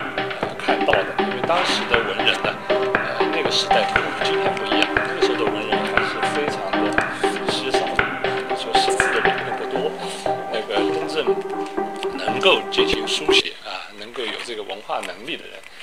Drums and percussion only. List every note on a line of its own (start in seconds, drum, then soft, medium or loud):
0.05 low bongo medium
0.18 open hi-hat medium
0.18 mid tom medium
0.30 closed hi-hat soft
0.43 kick loud
0.43 closed hi-hat soft
0.68 open hi-hat medium
0.68 low bongo medium
0.81 closed hi-hat soft
0.93 finger snap medium
0.93 kick loud
0.93 closed hi-hat soft
1.18 open hi-hat medium
1.31 closed hi-hat soft
1.31 mid tom medium
1.44 kick loud
1.44 closed hi-hat soft
1.69 open hi-hat medium
1.69 low bongo medium
1.82 closed hi-hat soft
1.94 finger snap medium
1.94 kick loud
1.94 closed hi-hat soft
2.19 open hi-hat medium
2.19 mid tom medium
2.32 closed hi-hat soft
2.44 kick loud
2.44 closed hi-hat soft
2.70 open hi-hat medium
2.82 closed hi-hat soft
2.82 mid tom medium
2.95 finger snap medium
2.95 kick loud
2.95 closed hi-hat soft
3.20 open hi-hat medium
3.33 closed hi-hat soft
3.45 kick loud
3.45 closed hi-hat soft
3.71 open hi-hat medium
3.83 closed hi-hat soft
3.96 finger snap medium
3.96 kick loud
3.96 closed hi-hat soft
4.08 low bongo soft
4.21 open hi-hat medium
4.21 mid tom medium
4.34 closed hi-hat soft
4.46 kick loud
4.46 closed hi-hat soft
4.71 open hi-hat medium
4.71 low bongo medium
4.84 closed hi-hat soft
4.97 finger snap medium
4.97 kick loud
4.97 closed hi-hat soft
5.22 open hi-hat medium
5.34 closed hi-hat soft
5.34 mid tom medium
5.47 kick loud
5.47 closed hi-hat soft
5.72 open hi-hat medium
5.72 low bongo soft
5.85 closed hi-hat soft
5.97 finger snap medium
5.97 kick loud
5.97 closed hi-hat soft
6.23 open hi-hat medium
6.23 mid tom medium
6.35 closed hi-hat soft
6.48 kick loud
6.48 closed hi-hat soft
6.73 open hi-hat medium
6.86 closed hi-hat soft
6.86 mid tom medium
6.98 finger snap medium
6.98 kick loud
6.98 closed hi-hat soft
7.23 open hi-hat medium
7.36 closed hi-hat soft
7.49 kick loud
7.49 closed hi-hat soft
7.74 open hi-hat medium
7.74 low bongo soft
7.87 closed hi-hat soft
7.99 finger snap medium
7.99 kick loud
7.99 closed hi-hat soft
8.12 low bongo medium
8.24 open hi-hat medium
8.24 mid tom medium
8.37 closed hi-hat soft
8.49 closed hi-hat soft
8.75 open hi-hat medium
8.75 low bongo soft
8.87 closed hi-hat soft
9.00 finger snap medium
9.00 closed hi-hat soft
9.13 open hi-hat soft
9.25 finger snap soft
9.25 open hi-hat medium
9.38 closed hi-hat soft
9.38 mid tom medium
9.76 low bongo soft
10.26 mid tom medium
10.89 mid tom medium
12.15 low bongo soft
12.27 mid tom medium
12.78 low bongo soft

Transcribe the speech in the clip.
呃看到的。因为当时的文人呢，呃，那个时代跟我们今天不一样，那个时候的文人还是非常的稀少的，那时候识字的人都不多，那个真正。能够进行书写啊，能够有这个文化能力的人